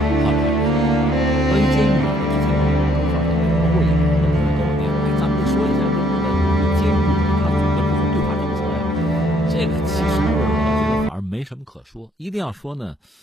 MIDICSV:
0, 0, Header, 1, 5, 480
1, 0, Start_track
1, 0, Tempo, 500000
1, 10644, End_track
2, 0, Start_track
2, 0, Title_t, "Ambient pad"
2, 0, Program_c, 0, 92
2, 9930, Note_on_c, 0, 62, 78
2, 10644, Note_off_c, 0, 62, 0
2, 10644, End_track
3, 0, Start_track
3, 0, Title_t, "Kettle gongs"
3, 0, Program_c, 1, 14
3, 97, Note_on_c, 1, 64, 62
3, 5237, Note_on_c, 1, 60, 57
3, 5415, Note_off_c, 1, 64, 0
3, 6075, Note_on_c, 1, 40, 46
3, 10558, Note_off_c, 1, 60, 0
3, 10644, Note_off_c, 1, 40, 0
3, 10644, End_track
4, 0, Start_track
4, 0, Title_t, "Cello"
4, 0, Program_c, 2, 42
4, 0, Note_on_c, 2, 57, 101
4, 626, Note_on_c, 2, 58, 104
4, 640, Note_off_c, 2, 57, 0
4, 1054, Note_on_c, 2, 60, 114
4, 1069, Note_off_c, 2, 58, 0
4, 1947, Note_on_c, 2, 55, 95
4, 1961, Note_off_c, 2, 60, 0
4, 2831, Note_on_c, 2, 52, 102
4, 2846, Note_off_c, 2, 55, 0
4, 4166, Note_on_c, 2, 53, 88
4, 4180, Note_off_c, 2, 52, 0
4, 4600, Note_on_c, 2, 55, 99
4, 4614, Note_off_c, 2, 53, 0
4, 8582, Note_off_c, 2, 55, 0
4, 8588, Note_on_c, 2, 52, 89
4, 9470, Note_on_c, 2, 55, 103
4, 9485, Note_off_c, 2, 52, 0
4, 9851, Note_on_c, 2, 58, 71
4, 9865, Note_off_c, 2, 55, 0
4, 9918, Note_on_c, 2, 57, 113
4, 9933, Note_off_c, 2, 58, 0
4, 10644, Note_off_c, 2, 57, 0
4, 10644, End_track
5, 0, Start_track
5, 0, Title_t, "Synth drone"
5, 0, Program_c, 3, 95
5, 0, Note_on_c, 3, 38, 77
5, 0, Note_on_c, 3, 50, 82
5, 9919, Note_off_c, 3, 50, 0
5, 9920, Note_off_c, 3, 38, 0
5, 9930, Note_on_c, 3, 50, 84
5, 9931, Note_on_c, 3, 38, 81
5, 10644, Note_off_c, 3, 38, 0
5, 10644, Note_off_c, 3, 50, 0
5, 10644, End_track
0, 0, End_of_file